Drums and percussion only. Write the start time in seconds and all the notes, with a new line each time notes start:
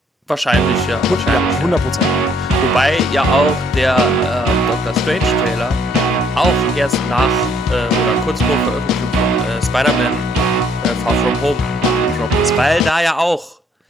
0.54 kick, open hi-hat
0.78 open hi-hat
1.03 snare, open hi-hat
1.28 kick, open hi-hat
1.52 open hi-hat
1.77 kick, open hi-hat
2.01 snare, open hi-hat
2.27 open hi-hat
2.51 kick, open hi-hat
2.75 open hi-hat
2.99 snare, open hi-hat
3.24 kick, open hi-hat
3.48 open hi-hat
3.73 kick, open hi-hat
3.98 snare, open hi-hat
4.22 open hi-hat
4.47 kick, open hi-hat
4.72 open hi-hat
4.96 snare, open hi-hat
5.21 kick, open hi-hat
5.46 open hi-hat
5.71 kick, open hi-hat
5.95 snare, open hi-hat
6.21 open hi-hat
6.45 kick, open hi-hat
6.69 open hi-hat
6.93 snare, open hi-hat
7.18 kick, open hi-hat
7.43 open hi-hat
7.67 kick, open hi-hat
7.91 snare, open hi-hat
8.16 open hi-hat
8.40 kick, open hi-hat
8.65 open hi-hat
8.89 snare, open hi-hat
9.13 kick, open hi-hat
9.38 open hi-hat
9.63 kick, open hi-hat
9.87 snare, open hi-hat
10.12 open hi-hat
10.36 kick, open hi-hat
10.62 open hi-hat
10.85 snare, open hi-hat
11.09 kick, open hi-hat
11.35 open hi-hat
11.59 kick, open hi-hat
11.84 snare, open hi-hat
12.08 open hi-hat
12.32 kick, open hi-hat
12.56 open hi-hat
12.80 snare, open hi-hat